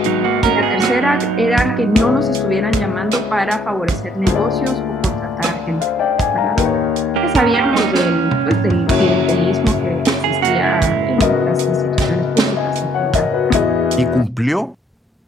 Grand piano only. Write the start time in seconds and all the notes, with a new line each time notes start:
Already playing: G#1 G#2 B3 F#4 G#4 D#5
1.95 C#2 C#3 B3 E4 G#4
2.00 C#5
4.24 D2 D3 A#3 F4 G#4
4.28 C5
4.35 D5
5.81 C5 F5
5.99 D5 G5
6.18 D5 G#5
6.38 F5 A#5
6.55 D#2 D#3 A#3 D#4 G4
6.59 B4
6.65 C#5
8.87 F#1 F#2 A#3 E4 F#4
8.91 C#5
11.18 F#1 F#2 B3 F#4 A#4 D#5
12.56 D#5 G#5
12.94 C#5 F#5
13.15 A#4 D#5
13.33 F#4 B4
13.50 E2 E3 B3 E4 G#4
13.54 D#5